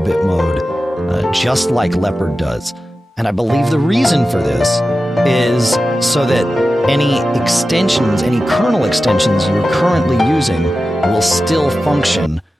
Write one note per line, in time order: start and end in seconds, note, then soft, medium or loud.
0.00 0.30 D#2 medium
0.00 0.12 D#3 medium
0.00 0.66 A#3 medium
0.00 1.04 F#4 medium
0.10 1.04 D#3 medium
0.10 0.37 A#4 medium
0.39 0.63 F2 medium
0.39 2.94 C4 medium
0.39 1.20 C5 loud
0.68 0.92 D#2 medium
0.68 1.03 A#3 medium
0.96 1.19 F2 medium
0.96 1.23 F2 medium
1.23 2.43 F2 medium
1.23 1.82 F2 loud
1.23 2.44 G4 medium
1.23 2.88 A4 medium
1.53 2.44 A3 medium
1.81 2.94 F3 medium
2.09 2.32 G2 medium
3.49 3.72 A#2 loud
3.49 4.60 A#2 medium
3.49 7.92 D3 medium
3.49 7.91 A#3 medium
3.49 9.87 C4 medium
3.49 4.32 F4 medium
3.77 5.45 C4 medium
3.94 4.03 A#2 medium
4.05 4.28 F2 medium
4.05 5.16 F3 medium
4.05 4.62 F5 loud
4.33 4.56 A2 loud
4.33 5.73 F4 medium
4.60 4.84 A#2 medium
4.60 5.72 A#2 medium
4.60 5.15 D5 loud
4.88 5.12 D3 medium
4.88 7.11 D4 medium
5.17 5.40 A#2 loud
5.17 6.28 F3 medium
5.17 5.69 D5 medium
5.44 5.67 A2 medium
5.44 6.01 C4 medium
5.72 5.95 A#2 loud
5.72 6.82 A#2 medium
5.72 6.56 F4 medium
5.72 6.52 C5 loud
6.01 7.67 C4 medium
6.17 6.26 A#2 medium
6.28 6.51 F2 medium
6.28 7.39 F3 medium
6.56 6.79 C3 medium
6.56 7.96 F4 medium
6.56 6.85 A#4 medium
6.83 7.07 A2 medium
6.83 8.02 A#2 medium
6.83 7.64 C5 medium
7.12 7.35 A#2 loud
7.12 8.02 D4 medium
7.40 7.63 A#2 loud
7.40 7.95 F3 medium
7.67 7.91 D2 medium
7.67 8.23 C4 medium
7.95 8.18 D#2 loud
7.95 9.06 D#3 medium
7.95 9.89 D#3 medium
7.95 9.89 F#4 medium
7.95 8.78 F#4 medium
8.24 8.51 A#3 medium
8.40 8.49 D#2 loud
8.51 8.74 A#2 medium
8.51 9.61 A#3 medium
8.51 9.08 D#5 medium
8.79 9.02 D2 medium
8.79 9.97 F#4 medium
9.07 9.30 D#2 medium
9.07 9.97 D#3 medium
9.07 9.62 C5 medium
9.35 9.58 F#2 medium
9.35 11.57 C4 medium
9.62 9.86 D#2 loud
9.62 9.97 A#3 medium
9.62 10.21 C5 medium
9.90 10.18 F2 medium
9.90 12.26 G3 medium
9.90 12.26 A3 medium
9.90 12.26 F4 medium
10.19 10.41 F2 loud
10.19 11.28 F2 medium
10.19 11.00 G4 medium
10.19 11.05 G5 loud
10.46 12.12 A3 medium
10.63 10.72 F2 medium
10.73 10.97 C3 medium
10.73 11.85 F3 medium
11.01 11.25 A2 medium
11.01 12.26 G4 medium
11.01 11.31 F5 loud
11.29 12.26 F2 medium
11.29 11.60 F2 medium
11.29 12.10 C5 medium
11.57 11.81 G2 medium
11.57 12.26 C4 medium
11.85 12.14 G2 medium
11.85 12.26 F3 medium
12.13 12.26 A2 medium
12.13 12.26 A3 medium